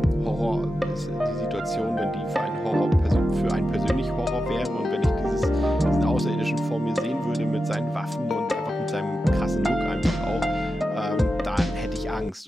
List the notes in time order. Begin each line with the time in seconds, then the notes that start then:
Already playing: D3 D#3 G3 A#3 F4 A#4 C5 F5
0.04 D#1, kick
0.82 cross-stick
1.20 D#5
1.59 F5
1.97 G5
2.36 A5, cross-stick
2.72 D#3 G3 A#3 D4 F4 A5
2.92 D#2, kick
3.09 F1 D#3 G3 A#3 G4 D#5 A#5, kick, closed hi-hat
3.14 C4 F4
3.50 closed hi-hat
3.88 F1, cross-stick, closed hi-hat
4.27 D#5, closed hi-hat
4.46 C5
4.65 A#4, closed hi-hat
4.85 G4
5.04 F1 A3 F4, kick, closed hi-hat
5.24 A#3 G4
5.42 C2 D4 A#4, cross-stick, closed hi-hat
5.63 G4 D#5
5.79 D#3 G3 A#3 D5 F5, closed hi-hat
5.84 D4 F4
6.19 closed hi-hat
6.57 closed hi-hat
6.96 cross-stick, closed hi-hat
7.35 closed hi-hat
7.73 closed hi-hat
8.12 closed hi-hat
8.31 A#4
8.50 A4, cross-stick, closed hi-hat
8.69 G4
8.88 closed hi-hat
9.24 F1 D#3 G3 A3 D#4 A4 C5 F5, kick, closed hi-hat
9.30 C4 F4
9.65 F5, closed hi-hat
10.03 F1, snare, closed hi-hat
10.42 F5, closed hi-hat
10.81 D#5, closed hi-hat
11.19 F1 C5, kick, closed hi-hat
11.40 cross-stick
11.57 F1, snare, closed hi-hat
11.96 closed hi-hat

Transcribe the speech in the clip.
Horror ist die Situation, wenn die für einen Horror, für einen persönlich Horror wäre und wenn ich dieses, diesen Außerirdischen vor mir sehen würde mit seinen Waffen und einfach mit seinem krassen Look einfach auch, ähm, da hätte ich Angst.